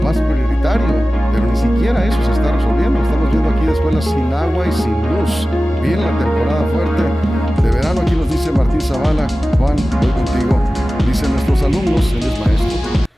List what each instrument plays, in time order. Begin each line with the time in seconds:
Already playing: analog synth bass A#1, string section G#4 C#5
0.02 high conga, low conga
0.16 hollow-body jazz guitar D#4, closed hi-hat
0.40 closed hi-hat
0.51 hollow-body jazz guitar C#4
0.65 closed hi-hat
0.75 synth keys G#3 A#3 C#4 F4, high conga
0.89 hollow-body jazz guitar D#4, closed hi-hat, muted conga
1.12 synth keys G#3 A#3 C#4 F4, closed hi-hat
1.38 string section F5, closed hi-hat, muted conga, high conga
1.48 muted conga
1.62 hollow-body jazz guitar A#3, closed hi-hat
1.87 closed hi-hat
1.97 high conga, low conga
2.11 synth keys G#3 A#3 C#4 F4, closed hi-hat
2.36 hollow-body jazz guitar D#4, closed hi-hat
2.45 synth keys G#3 A#3 C#4 F4
2.60 closed hi-hat
2.70 hollow-body jazz guitar F4, high conga
2.84 closed hi-hat
2.94 synth keys G#3 A#3 C#4 F4
3.09 closed hi-hat, muted conga
3.33 closed hi-hat, muted conga, high conga
3.43 synth keys G#3 A#3 C#4 F4
3.58 closed hi-hat
3.68 analog synth bass D#2, hollow-body jazz guitar A#4
3.82 closed hi-hat
3.92 high conga, low conga
4.06 hollow-body jazz guitar G#4, closed hi-hat
4.31 closed hi-hat
4.41 hollow-body jazz guitar F#4
4.55 closed hi-hat
4.65 synth keys G#3 A#3 C#4 D#4, high conga
4.79 hollow-body jazz guitar G#4, closed hi-hat, muted conga
5.03 synth keys G#3 A#3 C#4 D#4, closed hi-hat
5.28 closed hi-hat, muted conga, high conga
5.39 muted conga
5.53 hollow-body jazz guitar F4, closed hi-hat
5.77 closed hi-hat
5.87 high conga, low conga
6.01 synth keys G#3 A#3 C#4 D#4, closed hi-hat
6.26 hollow-body jazz guitar A#4, closed hi-hat
6.36 synth keys G#3 A#3 C#4 D#4
6.50 closed hi-hat, muted conga
6.61 hollow-body jazz guitar A#4, high conga
6.75 closed hi-hat
6.84 synth keys G#3 A#3 C#4 D#4
6.98 closed hi-hat, muted conga
7.23 closed hi-hat, muted conga, high conga
7.33 synth keys G#3 A#3 C#4 D#4
7.48 closed hi-hat
7.58 analog synth bass C#2, hollow-body jazz guitar G#4, kick, riser, shaker
7.72 closed hi-hat
7.83 open hi-hat, high conga, low conga, shaker
7.96 analog synth bass C#2, hollow-body jazz guitar F4, closed hi-hat, shaker
8.07 kick, snare, shaker
8.21 shaker
8.31 analog synth bass C#2, hollow-body jazz guitar F4, open hi-hat, shaker
8.45 closed hi-hat, shaker
8.55 synth keys G#3 B3 C#4 F4, kick, high conga, shaker
8.69 hollow-body jazz guitar F4, shaker
8.80 analog synth bass C#2, open hi-hat, shaker
8.93 synth keys G#3 B3 C#4 F4, closed hi-hat, shaker
9.04 kick, snare, open hi-hat, shaker
9.18 analog synth bass C#2, closed hi-hat, high conga
9.29 open hi-hat, shaker
9.43 hollow-body jazz guitar D#4, closed hi-hat, shaker
9.53 analog synth bass C#2, kick, shaker
9.67 closed hi-hat
9.78 open hi-hat, high conga, low conga, shaker
9.91 analog synth bass C#2, synth keys G#3 B3 C#4 F4, closed hi-hat, shaker
10.02 kick, snare, shaker
10.16 hollow-body jazz guitar F4, shaker
10.26 analog synth bass C#2, synth keys G#3 B3 C#4 F4, open hi-hat, shaker
10.40 closed hi-hat, shaker
10.51 hollow-body jazz guitar G#4, kick, high conga, shaker
10.65 shaker
10.75 analog synth bass C#2, synth keys G#3 B3 C#4 F4, open hi-hat, shaker
10.89 closed hi-hat, shaker
11.00 kick, snare, shaker
11.13 analog synth bass C#2, closed hi-hat, high conga
11.23 synth keys G#3 B3 C#4 F4, open hi-hat, shaker
11.38 open hi-hat, shaker
11.48 analog synth bass B1, hollow-body jazz guitar F#4, string section G#4, kick, shaker
11.62 closed hi-hat
11.73 open hi-hat, high conga, low conga, shaker
11.87 analog synth bass B1, hollow-body jazz guitar F4, closed hi-hat, shaker
11.97 kick, snare, shaker
12.12 string section G#5, shaker
12.21 analog synth bass B1, hollow-body jazz guitar D#4, open hi-hat, shaker
12.35 closed hi-hat, shaker
12.45 synth keys G#3 A#3 B3 F#4, kick, high conga, shaker
12.60 hollow-body jazz guitar F4, shaker
12.70 analog synth bass B1, open hi-hat, shaker
12.83 synth keys G#3 A#3 B3 F#4, closed hi-hat, shaker
12.95 kick, snare, open hi-hat, shaker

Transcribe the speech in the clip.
más prioritario, pero ni siquiera eso se está resolviendo. Estamos viendo aquí de escuelas sin agua y sin luz. Bien la temporada fuerte de verano, aquí nos dice Martín Zavala, Juan, voy contigo. Dice, nuestros alumnos, él es maestro,